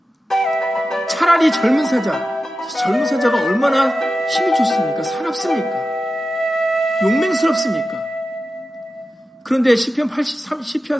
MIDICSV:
0, 0, Header, 1, 3, 480
1, 0, Start_track
1, 0, Key_signature, 1, "minor"
1, 0, Tempo, 614125
1, 235, Time_signature, 2, 2, 24, 8
1, 2635, Tempo, 659341
1, 3595, Tempo, 732601
1, 4075, Tempo, 768246
1, 7336, End_track
2, 0, Start_track
2, 0, Title_t, "Quena"
2, 0, Program_c, 0, 77
2, 244, Note_on_c, 0, 79, 107
2, 360, Note_on_c, 0, 76, 92
2, 372, Note_off_c, 0, 79, 0
2, 711, Note_off_c, 0, 76, 0
2, 716, Note_on_c, 0, 74, 66
2, 827, Note_off_c, 0, 74, 0
2, 835, Note_on_c, 0, 76, 77
2, 889, Note_off_c, 0, 76, 0
2, 1075, Note_on_c, 0, 76, 73
2, 1882, Note_off_c, 0, 76, 0
2, 2161, Note_on_c, 0, 78, 94
2, 2268, Note_off_c, 0, 78, 0
2, 2285, Note_on_c, 0, 75, 80
2, 2466, Note_off_c, 0, 75, 0
2, 2480, Note_on_c, 0, 74, 76
2, 2771, Note_off_c, 0, 74, 0
2, 2811, Note_on_c, 0, 79, 62
2, 2859, Note_on_c, 0, 76, 87
2, 2869, Note_off_c, 0, 79, 0
2, 3827, Note_off_c, 0, 76, 0
2, 4065, Note_on_c, 0, 78, 84
2, 4091, Note_on_c, 0, 76, 91
2, 4097, Note_off_c, 0, 78, 0
2, 6328, Note_off_c, 0, 76, 0
2, 7336, End_track
3, 0, Start_track
3, 0, Title_t, "Charango"
3, 0, Program_c, 1, 24
3, 236, Note_on_c, 1, 67, 64
3, 237, Note_on_c, 1, 79, 70
3, 238, Note_on_c, 1, 71, 70
3, 239, Note_on_c, 1, 74, 68
3, 243, Note_on_c, 1, 83, 75
3, 462, Note_off_c, 1, 79, 0
3, 465, Note_off_c, 1, 71, 0
3, 472, Note_off_c, 1, 74, 0
3, 472, Note_on_c, 1, 79, 53
3, 474, Note_on_c, 1, 71, 56
3, 475, Note_off_c, 1, 67, 0
3, 476, Note_off_c, 1, 83, 0
3, 481, Note_on_c, 1, 74, 54
3, 485, Note_on_c, 1, 83, 60
3, 579, Note_off_c, 1, 83, 0
3, 586, Note_off_c, 1, 74, 0
3, 589, Note_on_c, 1, 83, 48
3, 591, Note_off_c, 1, 71, 0
3, 593, Note_off_c, 1, 79, 0
3, 596, Note_on_c, 1, 74, 40
3, 601, Note_on_c, 1, 71, 41
3, 703, Note_off_c, 1, 71, 0
3, 704, Note_off_c, 1, 74, 0
3, 706, Note_off_c, 1, 83, 0
3, 706, Note_on_c, 1, 67, 61
3, 708, Note_on_c, 1, 79, 68
3, 712, Note_on_c, 1, 71, 71
3, 713, Note_on_c, 1, 74, 73
3, 715, Note_on_c, 1, 83, 76
3, 942, Note_off_c, 1, 79, 0
3, 946, Note_off_c, 1, 71, 0
3, 947, Note_off_c, 1, 74, 0
3, 949, Note_off_c, 1, 83, 0
3, 950, Note_off_c, 1, 67, 0
3, 952, Note_on_c, 1, 79, 52
3, 955, Note_on_c, 1, 71, 50
3, 956, Note_on_c, 1, 74, 59
3, 958, Note_on_c, 1, 83, 60
3, 1055, Note_off_c, 1, 83, 0
3, 1064, Note_off_c, 1, 74, 0
3, 1065, Note_on_c, 1, 83, 45
3, 1066, Note_off_c, 1, 71, 0
3, 1073, Note_off_c, 1, 79, 0
3, 1073, Note_on_c, 1, 74, 41
3, 1075, Note_on_c, 1, 71, 39
3, 1186, Note_on_c, 1, 67, 71
3, 1189, Note_off_c, 1, 74, 0
3, 1189, Note_off_c, 1, 83, 0
3, 1192, Note_off_c, 1, 71, 0
3, 1192, Note_on_c, 1, 76, 76
3, 1192, Note_on_c, 1, 79, 68
3, 1195, Note_on_c, 1, 64, 71
3, 1199, Note_on_c, 1, 83, 74
3, 1422, Note_off_c, 1, 79, 0
3, 1426, Note_off_c, 1, 64, 0
3, 1429, Note_off_c, 1, 76, 0
3, 1430, Note_off_c, 1, 67, 0
3, 1431, Note_on_c, 1, 79, 56
3, 1432, Note_off_c, 1, 83, 0
3, 1435, Note_on_c, 1, 64, 57
3, 1438, Note_on_c, 1, 76, 59
3, 1442, Note_on_c, 1, 83, 61
3, 1538, Note_off_c, 1, 83, 0
3, 1544, Note_off_c, 1, 76, 0
3, 1547, Note_on_c, 1, 83, 44
3, 1550, Note_off_c, 1, 64, 0
3, 1552, Note_off_c, 1, 79, 0
3, 1554, Note_on_c, 1, 76, 43
3, 1560, Note_on_c, 1, 64, 36
3, 1653, Note_off_c, 1, 76, 0
3, 1657, Note_off_c, 1, 64, 0
3, 1661, Note_off_c, 1, 83, 0
3, 1661, Note_on_c, 1, 67, 73
3, 1661, Note_on_c, 1, 79, 73
3, 1663, Note_on_c, 1, 76, 83
3, 1667, Note_on_c, 1, 64, 84
3, 1670, Note_on_c, 1, 83, 84
3, 1893, Note_off_c, 1, 79, 0
3, 1900, Note_off_c, 1, 64, 0
3, 1903, Note_off_c, 1, 76, 0
3, 1903, Note_on_c, 1, 79, 56
3, 1905, Note_off_c, 1, 83, 0
3, 1906, Note_off_c, 1, 67, 0
3, 1909, Note_on_c, 1, 64, 63
3, 1912, Note_on_c, 1, 76, 67
3, 1914, Note_on_c, 1, 83, 58
3, 2013, Note_off_c, 1, 83, 0
3, 2018, Note_off_c, 1, 76, 0
3, 2022, Note_on_c, 1, 83, 45
3, 2027, Note_off_c, 1, 64, 0
3, 2027, Note_off_c, 1, 79, 0
3, 2028, Note_on_c, 1, 76, 42
3, 2036, Note_on_c, 1, 64, 39
3, 2138, Note_off_c, 1, 64, 0
3, 2141, Note_on_c, 1, 71, 62
3, 2144, Note_off_c, 1, 76, 0
3, 2147, Note_off_c, 1, 83, 0
3, 2148, Note_on_c, 1, 75, 69
3, 2150, Note_on_c, 1, 78, 74
3, 2373, Note_off_c, 1, 71, 0
3, 2380, Note_off_c, 1, 75, 0
3, 2383, Note_on_c, 1, 71, 55
3, 2388, Note_off_c, 1, 78, 0
3, 2389, Note_on_c, 1, 75, 58
3, 2397, Note_on_c, 1, 78, 59
3, 2504, Note_off_c, 1, 78, 0
3, 2509, Note_off_c, 1, 71, 0
3, 2512, Note_off_c, 1, 75, 0
3, 2513, Note_on_c, 1, 78, 47
3, 2524, Note_on_c, 1, 75, 36
3, 2626, Note_off_c, 1, 75, 0
3, 2629, Note_off_c, 1, 78, 0
3, 2632, Note_on_c, 1, 71, 59
3, 2636, Note_on_c, 1, 75, 70
3, 2638, Note_on_c, 1, 78, 80
3, 2851, Note_off_c, 1, 71, 0
3, 2856, Note_off_c, 1, 75, 0
3, 2860, Note_on_c, 1, 71, 54
3, 2862, Note_off_c, 1, 78, 0
3, 2865, Note_on_c, 1, 75, 52
3, 2871, Note_on_c, 1, 78, 58
3, 2970, Note_off_c, 1, 78, 0
3, 2979, Note_on_c, 1, 78, 47
3, 2981, Note_off_c, 1, 71, 0
3, 2981, Note_off_c, 1, 75, 0
3, 2990, Note_on_c, 1, 75, 38
3, 3098, Note_off_c, 1, 78, 0
3, 3098, Note_on_c, 1, 67, 69
3, 3099, Note_on_c, 1, 64, 67
3, 3101, Note_off_c, 1, 75, 0
3, 3101, Note_on_c, 1, 76, 67
3, 3104, Note_on_c, 1, 71, 68
3, 3104, Note_on_c, 1, 79, 78
3, 3331, Note_off_c, 1, 76, 0
3, 3336, Note_off_c, 1, 64, 0
3, 3338, Note_off_c, 1, 71, 0
3, 3340, Note_off_c, 1, 79, 0
3, 3340, Note_on_c, 1, 76, 54
3, 3343, Note_off_c, 1, 67, 0
3, 3344, Note_on_c, 1, 64, 56
3, 3346, Note_on_c, 1, 71, 59
3, 3349, Note_on_c, 1, 79, 57
3, 3460, Note_off_c, 1, 79, 0
3, 3464, Note_off_c, 1, 71, 0
3, 3467, Note_off_c, 1, 76, 0
3, 3469, Note_off_c, 1, 64, 0
3, 3469, Note_on_c, 1, 79, 57
3, 3473, Note_on_c, 1, 71, 48
3, 3478, Note_on_c, 1, 64, 42
3, 3596, Note_off_c, 1, 79, 0
3, 3598, Note_off_c, 1, 64, 0
3, 3598, Note_off_c, 1, 71, 0
3, 3599, Note_on_c, 1, 67, 76
3, 3602, Note_on_c, 1, 76, 76
3, 3604, Note_on_c, 1, 71, 89
3, 3606, Note_on_c, 1, 64, 78
3, 3607, Note_on_c, 1, 79, 75
3, 3819, Note_off_c, 1, 76, 0
3, 3821, Note_off_c, 1, 64, 0
3, 3826, Note_off_c, 1, 79, 0
3, 3827, Note_off_c, 1, 71, 0
3, 3827, Note_on_c, 1, 76, 60
3, 3829, Note_on_c, 1, 64, 60
3, 3832, Note_off_c, 1, 67, 0
3, 3834, Note_on_c, 1, 79, 64
3, 3835, Note_on_c, 1, 71, 61
3, 3942, Note_off_c, 1, 79, 0
3, 3946, Note_off_c, 1, 71, 0
3, 3950, Note_on_c, 1, 79, 50
3, 3951, Note_off_c, 1, 64, 0
3, 3951, Note_off_c, 1, 76, 0
3, 3954, Note_on_c, 1, 71, 45
3, 3960, Note_on_c, 1, 64, 39
3, 4051, Note_on_c, 1, 67, 76
3, 4076, Note_off_c, 1, 79, 0
3, 4077, Note_off_c, 1, 71, 0
3, 4078, Note_on_c, 1, 76, 61
3, 4080, Note_off_c, 1, 64, 0
3, 4092, Note_on_c, 1, 64, 72
3, 4109, Note_on_c, 1, 71, 79
3, 4122, Note_on_c, 1, 79, 72
3, 6340, Note_off_c, 1, 67, 0
3, 6365, Note_off_c, 1, 76, 0
3, 6380, Note_off_c, 1, 64, 0
3, 6396, Note_off_c, 1, 71, 0
3, 6409, Note_off_c, 1, 79, 0
3, 7336, End_track
0, 0, End_of_file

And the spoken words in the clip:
차라리 젊은 사자, 젊은 사자가 얼마나 힘이 좋습니까? 사납습니까? 용맹스럽습니까? 그런데 시편 83, 시편